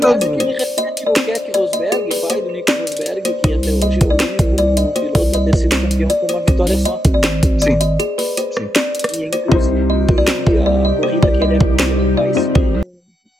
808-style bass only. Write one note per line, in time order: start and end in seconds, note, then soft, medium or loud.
3.44 3.99 C2 loud
4.01 4.19 C2 loud
4.39 4.85 C2 loud
5.15 5.51 C2 loud
5.53 6.08 C2 loud
6.48 6.68 G#1 loud
6.67 6.85 C2 loud
7.05 7.41 G#1 loud
7.43 7.97 G#1 loud
9.52 10.06 C2 loud
10.09 10.27 C2 loud
10.47 10.92 C2 loud
11.23 11.59 C2 loud
11.60 12.15 C2 loud
12.55 12.76 G#1 loud
12.74 12.83 C2 loud